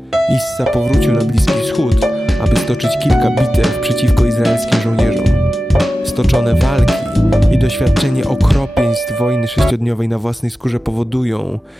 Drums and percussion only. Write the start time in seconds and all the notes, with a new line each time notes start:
0.94 kick, closed hi-hat
1.20 closed hi-hat
1.38 kick, closed hi-hat
1.48 snare, clap, closed hi-hat
1.75 closed hi-hat
1.92 kick, closed hi-hat
2.02 closed hi-hat
2.29 kick, snare, closed hi-hat
2.46 kick, closed hi-hat
2.56 snare, clap, closed hi-hat
2.83 closed hi-hat
3.00 closed hi-hat
3.10 kick, closed hi-hat
3.37 closed hi-hat
3.54 kick, closed hi-hat
3.64 snare, clap, closed hi-hat
3.91 closed hi-hat
4.08 kick, closed hi-hat
4.18 kick, closed hi-hat
4.45 snare, closed hi-hat
4.62 closed hi-hat
4.72 snare, clap, closed hi-hat
4.99 kick, closed hi-hat
5.17 closed hi-hat
5.26 kick, closed hi-hat
5.53 closed hi-hat
5.70 kick, closed hi-hat
5.80 snare, clap, closed hi-hat
6.07 closed hi-hat
6.24 kick, closed hi-hat
6.34 closed hi-hat
6.61 kick, snare, closed hi-hat
6.78 kick, closed hi-hat
6.88 snare, clap, closed hi-hat
7.15 closed hi-hat
7.33 closed hi-hat
7.42 kick, closed hi-hat
7.70 closed hi-hat
7.87 kick, closed hi-hat
7.97 snare, clap, closed hi-hat
8.23 closed hi-hat
8.41 kick, closed hi-hat
8.50 kick, snare
9.58 kick, closed hi-hat